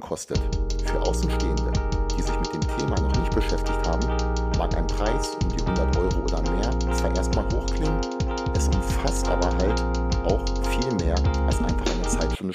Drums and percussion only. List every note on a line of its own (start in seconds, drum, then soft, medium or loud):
0.35 kick loud
0.35 closed hi-hat medium
0.53 kick loud
0.53 closed hi-hat medium
0.70 closed hi-hat medium
0.79 closed hi-hat soft
0.88 closed hi-hat medium
1.05 closed hi-hat loud
1.14 closed hi-hat soft
1.23 closed hi-hat medium
1.40 closed hi-hat medium
1.57 closed hi-hat medium
1.75 kick loud
1.75 closed hi-hat medium
1.92 kick loud
1.92 closed hi-hat medium
2.10 closed hi-hat medium
2.18 closed hi-hat soft
2.27 closed hi-hat medium
2.45 closed hi-hat medium
2.53 closed hi-hat soft
2.62 kick loud
2.62 closed hi-hat medium
2.79 closed hi-hat medium
2.88 kick medium
2.97 closed hi-hat medium
3.14 kick loud
3.14 closed hi-hat medium
3.32 kick loud
3.32 closed hi-hat medium
3.49 closed hi-hat medium
3.58 closed hi-hat soft
3.67 closed hi-hat medium
3.84 closed hi-hat medium
3.93 closed hi-hat soft
4.02 closed hi-hat medium
4.19 closed hi-hat medium
4.37 closed hi-hat medium
4.54 kick loud
4.54 closed hi-hat medium
4.71 kick loud
4.71 closed hi-hat medium
4.89 closed hi-hat medium
4.98 closed hi-hat soft
5.06 closed hi-hat medium
5.24 closed hi-hat medium
5.32 closed hi-hat soft
5.41 kick loud
5.41 closed hi-hat medium
5.50 closed hi-hat soft
5.59 closed hi-hat medium
5.67 kick medium
5.76 closed hi-hat medium
5.93 kick loud
5.93 closed hi-hat medium
6.11 kick loud
6.11 closed hi-hat medium
6.28 closed hi-hat medium
6.37 closed hi-hat soft
6.46 closed hi-hat medium
6.63 closed hi-hat medium
6.72 closed hi-hat soft
6.81 closed hi-hat medium
6.98 closed hi-hat medium
7.16 closed hi-hat medium
7.33 kick loud
7.33 closed hi-hat medium
7.50 kick medium
7.50 closed hi-hat medium
7.68 closed hi-hat medium
7.77 closed hi-hat soft
7.85 closed hi-hat medium
8.03 closed hi-hat medium
8.12 closed hi-hat soft
8.20 kick loud
8.20 closed hi-hat medium
8.38 closed hi-hat medium
8.46 kick medium
8.55 closed hi-hat medium
8.72 kick loud
8.72 closed hi-hat medium
8.90 kick loud
8.90 closed hi-hat medium
9.07 closed hi-hat medium
9.16 closed hi-hat soft
9.25 closed hi-hat medium
9.42 closed hi-hat loud
9.51 closed hi-hat soft
9.60 closed hi-hat medium
9.77 closed hi-hat medium
9.95 closed hi-hat medium
10.12 kick loud
10.12 closed hi-hat loud
10.29 kick loud
10.29 closed hi-hat medium
10.47 closed hi-hat medium
10.56 closed hi-hat soft
10.64 closed hi-hat medium
10.73 closed hi-hat soft
10.82 closed hi-hat medium
10.91 closed hi-hat soft
10.99 kick loud
10.99 closed hi-hat medium
11.17 closed hi-hat medium
11.25 kick medium
11.34 closed hi-hat medium
11.51 kick loud
11.51 closed hi-hat medium
11.60 high conga medium
11.69 kick loud
11.69 closed hi-hat medium
11.86 snare loud
11.86 closed hi-hat medium
11.86 high conga medium
11.95 closed hi-hat soft
12.04 closed hi-hat medium
12.13 high conga medium
12.21 closed hi-hat medium
12.30 closed hi-hat soft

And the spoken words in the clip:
kostet. Für Außenstehende, die sich mit dem Thema noch nicht beschäftigt haben, mag ein Preis um die 100 Euro oder mehr zwar erstmal hochklingen, es umfasst aber halt auch viel mehr als einfach eine Zeitstunde